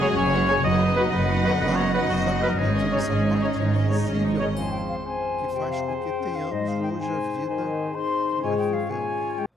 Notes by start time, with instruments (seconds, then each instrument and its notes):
Already playing: double bass section F#1, cello section F#2, harp F#2 F#4 G#4 C#5 F#5 G#5, clarinet C#4, oboe G#4, violin section D#5, flute G#5
0.01 viola section G#3 F#4, harp C#4, trumpet C#5, violin section F#5
0.10 harp C#3
0.15 double bass section F#1, cello section F#2, viola section C#4 G#4, harp C#4, oboe C#5, violin section C#5 G#5
0.25 harp C#3
0.34 viola section G#3 F#4, harp C#4, violin section F#5
0.42 harp C#3
0.47 french horn section F#3 G#4, harp C#4, viola section C#4 G#4, trumpet C#5, violin section G#5
0.59 cello section F#2, harp C#3, flute D#5
0.63 double bass section F#1, harp F#2, clarinet B3, viola section D#4 F#4, violin section B4 F#5, oboe D#5
0.74 harp F#3
0.79 harp B3, viola section B3 D#4, violin section D#5
0.89 harp F#4
0.96 french horn section F#3 F#4, viola section D#4 F#4, trumpet B4, violin section F#5
1.04 harp F#4
1.11 double bass section F#1, cello section F#2, viola section B3 D#4, oboe B4, violin section D#5 F#5, harp F#5
1.20 harp B5
1.28 viola section D#4 F#4, violin section F#5
1.36 harp B5
1.44 french horn section F#3 F#4, viola section B3 D#4, trumpet B4, violin section D#5, harp F#5
1.52 harp B5
1.60 double bass section F#1, cello section F#2, viola section D#4 F#4, oboe B4, harp F#5, violin section F#5
1.69 harp B4
1.76 viola section B3 D#4, harp F#4, oboe C#5
1.80 violin section D#5
1.85 harp B3
1.93 french horn section F#3 F#4, viola section D#4 F#4, trumpet B4, oboe B4, violin section F#5
2.09 double bass section F#1, cello section F#2, harp F#3, viola section B3 D#4, oboe F#4, violin section D#5
2.19 harp B3
2.27 harp F#3, viola section D#4 F#4, violin section F#5
2.35 harp B3
2.41 french horn section F#3 F#4, harp F#3, viola section B3 D#4, oboe A#4, trumpet B4, violin section D#5
2.51 harp B3
2.58 double bass section G#1, cello section G#2, harp G#2, clarinet C#4, viola section D#4, oboe G#4, violin section C#5
2.68 harp D#3
2.74 viola section C#4, harp C#4, violin section D#5
2.86 harp D#4
2.92 french horn section G#3 D#4, viola section D#4, harp G#4, trumpet C#5, violin section C#5
3.01 harp C#5
3.08 double bass section G#1, cello section G#2, viola section C#4, violin section D#5, harp D#5
3.24 viola section D#4, violin section C#5
3.41 french horn section G#3 D#4, viola section C#4, trumpet C#5, violin section D#5
3.56 double bass section G#1, cello section G#2, viola section D#4, violin section C#5
3.67 harp C#5
3.75 viola section C#4, harp G#4, violin section D#5
3.82 harp D#4
3.89 french horn section G#3 D#4, harp C#4, viola section D#4, trumpet C#5, violin section C#5
3.98 harp D#3
4.06 double bass section G#1, cello section G#2, harp C#4, viola section C#4, violin section D#5
4.16 harp D#3
4.24 harp C#4, viola section D#4, violin section C#5
4.32 harp D#3
4.39 french horn section G#3 D#4, harp C#4, viola section C#4, trumpet C#5, violin section D#5
4.48 harp D#3
4.56 harp F2, french horn section F3, clarinet C4, oboe C5, flute G#5, triangle
4.72 harp G#3, flute G5
4.89 harp G#4, flute F5
5.05 clarinet C4, harp C5, oboe C5, flute G#5
5.22 harp F5
5.38 harp C5
5.53 french horn section C3, flute G5
5.70 flute F5
5.87 harp G#4, flute G#5
6.01 harp C5, flute G5
6.18 clarinet C#4, harp F5
6.35 harp C5, flute F5
6.50 harp G#2, french horn section G#3, clarinet D#4, oboe C5, flute D#5
6.68 harp C4, flute F5
6.83 flute G5
6.99 clarinet D#4, harp C5, oboe C5, flute G#5
7.16 harp D#5
7.32 harp C5
7.47 french horn section D#3, harp D#3, clarinet D#4, oboe C5, flute G#5
7.63 harp C4
7.81 harp G#4
7.95 clarinet D#4, oboe C5, harp C5, flute C6
8.12 harp D#5
8.42 harp G#2, french horn section G#3, clarinet F4, oboe C#5, flute G#5
8.58 harp C#4, flute G5
8.73 harp G#4, flute F5
8.90 clarinet F4, oboe C#5, harp C#5, flute G#5
9.07 harp F5
9.24 harp C#5
9.37 french horn section G#3, harp G#3, flute G5